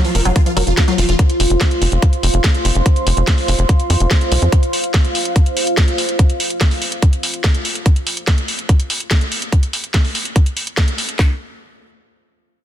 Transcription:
Already playing: F4 C5 F5 C6
0.05 F3 F4, open hi-hat
0.15 F1 F3 A#4, open hi-hat
0.25 F1 F#3 F4, closed hi-hat
0.36 F3 F4, kick, closed hi-hat
0.46 F3 F4, closed hi-hat
0.57 F1 F#3 A#4, open hi-hat
0.67 F1 F3 F4, closed hi-hat
0.77 F3 F4, kick, snare, closed hi-hat
0.88 F#3 F4, closed hi-hat
0.98 F1 F3 F4, open hi-hat
1.09 F1 F3 F4, closed hi-hat
1.19 kick, closed hi-hat
1.30 closed hi-hat
1.40 F1, open hi-hat
1.50 F1, closed hi-hat
1.61 kick, snare, closed hi-hat
1.71 closed hi-hat
1.82 F1, open hi-hat
1.92 F1, closed hi-hat
2.02 kick, closed hi-hat
2.13 closed hi-hat
2.23 F1, open hi-hat
2.34 F1, closed hi-hat
2.44 kick, snare, closed hi-hat
2.55 closed hi-hat
2.65 F1, open hi-hat
2.75 F1, closed hi-hat
2.86 kick, closed hi-hat
2.96 closed hi-hat
3.07 F1, open hi-hat
3.17 F1, closed hi-hat
3.27 kick, snare, closed hi-hat
3.38 open hi-hat
3.48 F1, open hi-hat
3.59 F1, closed hi-hat
3.69 kick, closed hi-hat
3.80 closed hi-hat
3.90 F2, open hi-hat
4.00 F1, closed hi-hat
4.11 kick, snare, closed hi-hat
4.21 closed hi-hat
4.32 C2, open hi-hat
4.42 F2, closed hi-hat
4.52 kick, closed hi-hat
4.63 closed hi-hat
4.73 open hi-hat
4.84 closed hi-hat
4.94 kick, snare, closed hi-hat
5.05 closed hi-hat
5.15 open hi-hat
5.25 closed hi-hat
5.36 kick, closed hi-hat
5.46 closed hi-hat
5.57 open hi-hat
5.67 closed hi-hat
5.77 kick, snare, closed hi-hat
5.88 closed hi-hat
5.98 open hi-hat
6.09 closed hi-hat
6.19 kick, closed hi-hat
6.30 closed hi-hat
6.40 open hi-hat
6.50 closed hi-hat
6.61 kick, snare, closed hi-hat
6.71 open hi-hat
6.82 open hi-hat
6.92 closed hi-hat
7.02 kick, closed hi-hat
7.13 closed hi-hat
7.23 open hi-hat
7.34 closed hi-hat
7.44 kick, snare, closed hi-hat
7.55 closed hi-hat
7.65 open hi-hat
7.75 closed hi-hat
7.86 kick, closed hi-hat
7.96 closed hi-hat
8.07 open hi-hat
8.17 closed hi-hat
8.27 kick, snare, closed hi-hat
8.38 closed hi-hat
8.48 open hi-hat
8.59 closed hi-hat
8.69 kick, closed hi-hat
8.80 closed hi-hat
8.90 open hi-hat
9.00 closed hi-hat
9.11 kick, snare, closed hi-hat
9.21 closed hi-hat
9.32 open hi-hat
9.42 closed hi-hat
9.52 kick, closed hi-hat
9.63 closed hi-hat
9.73 open hi-hat
9.84 closed hi-hat
9.94 kick, snare, closed hi-hat
10.05 open hi-hat
10.15 open hi-hat
10.25 closed hi-hat
10.36 kick, closed hi-hat
10.46 closed hi-hat
10.57 open hi-hat
10.67 closed hi-hat
10.77 kick, snare, closed hi-hat
10.88 closed hi-hat
10.98 open hi-hat
11.09 closed hi-hat
11.19 kick, snare, clap

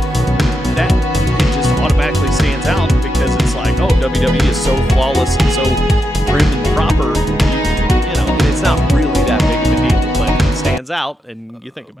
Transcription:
Already playing: D#3 B3 C#4 F#4
0.02 closed hi-hat
0.15 B1, open hi-hat
0.27 B1, closed hi-hat
0.40 B1, kick, snare, closed hi-hat
0.52 closed hi-hat
0.65 B1, open hi-hat
0.77 B1, closed hi-hat
0.90 B1, kick, closed hi-hat
1.02 closed hi-hat
1.15 F#1, open hi-hat
1.27 B1, closed hi-hat
1.40 B1, kick, snare, closed hi-hat
1.52 closed hi-hat
1.65 B1, open hi-hat
1.77 B1, closed hi-hat
1.90 F#1, kick, closed hi-hat
2.02 closed hi-hat
2.14 F#1, open hi-hat
2.27 F#1, closed hi-hat
2.40 F#1, kick, snare, closed hi-hat
2.52 closed hi-hat
2.65 F#1, open hi-hat
2.77 F#1, closed hi-hat
2.90 B1, kick, closed hi-hat
3.02 closed hi-hat
3.15 B1, open hi-hat
3.27 B1, closed hi-hat
3.40 B1, kick, snare, closed hi-hat
3.52 closed hi-hat
3.65 B1, open hi-hat
3.77 B1, closed hi-hat
3.90 E1 E3 G#3 G#4 B4, kick, closed hi-hat
4.02 closed hi-hat
4.15 E1, open hi-hat
4.27 E1 B4, closed hi-hat
4.40 E1, kick, snare, closed hi-hat
4.52 closed hi-hat
4.65 E1 A#4, open hi-hat
4.77 E1, closed hi-hat
4.90 E1 F#4, kick, closed hi-hat
5.02 closed hi-hat
5.15 E2 F#4, open hi-hat
5.27 E1, closed hi-hat
5.40 E1 G#4, kick, snare, closed hi-hat
5.52 closed hi-hat
5.65 E1, open hi-hat
5.77 E1, closed hi-hat
5.90 G#1 D#3 G#3 G#4, kick, closed hi-hat
6.02 closed hi-hat
6.15 F#1, open hi-hat
6.27 F#1 F#4, closed hi-hat
6.40 F#1, kick, snare, closed hi-hat
6.52 closed hi-hat
6.65 F#1 F#4, open hi-hat
6.77 F#1, closed hi-hat
6.90 D#1 D#4, kick, closed hi-hat
7.02 closed hi-hat
7.15 D#1 D#4, open hi-hat
7.27 D#1, closed hi-hat
7.40 D#1 D#4, kick, snare, closed hi-hat
7.52 closed hi-hat
7.65 D#1, open hi-hat
7.77 D#1, closed hi-hat
7.90 B1 B3 C#4 F#4, kick, closed hi-hat
8.02 closed hi-hat
8.15 B1, open hi-hat
8.27 B1 D#4, closed hi-hat
8.40 B1, kick, snare, closed hi-hat
8.52 closed hi-hat
8.65 B1 E4, open hi-hat
8.77 B1, closed hi-hat
8.90 B1 C#4, kick, closed hi-hat
9.02 closed hi-hat
9.15 F#1 C#4, open hi-hat
9.27 B1, closed hi-hat
9.40 B1 D#4, kick, snare, closed hi-hat
9.52 closed hi-hat
9.65 B1, open hi-hat
9.77 B1, closed hi-hat
9.90 F#1 F#4, kick, closed hi-hat
10.02 closed hi-hat
10.15 F#1, open hi-hat
10.27 F#1 D#4, closed hi-hat
10.40 F#1, kick, snare, closed hi-hat
10.52 closed hi-hat
10.65 F#1 E4, open hi-hat

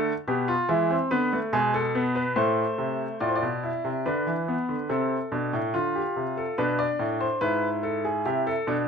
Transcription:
Already playing: D3 A3 A4
0.28 B2 B3 G4
0.48 F4
0.69 E3 G#3 E4
0.90 C4
1.11 D3 B3 B4
1.33 A3
1.53 B2 G#3 G#4
1.74 A4
1.95 B3
2.15 B4
2.36 A2 A3 C5
2.78 C3
3.21 A2 F4 D5
3.29 C5
3.36 D5
3.42 B2
3.63 E4
3.85 C3
4.06 D3 D4 B4
4.27 E3
4.48 B3
4.69 D3
4.89 C3 C4 A4
5.32 B2 D4
5.53 A2
5.74 D3 F4
5.95 G4
6.16 C3
6.37 A4
6.58 B2 D4 B4
6.79 D5
6.99 A2
7.20 C5
7.41 G#2 E4 B4
7.83 A4
8.05 G#4
8.25 C3 E4 G4
8.47 A4
8.67 B2 D4

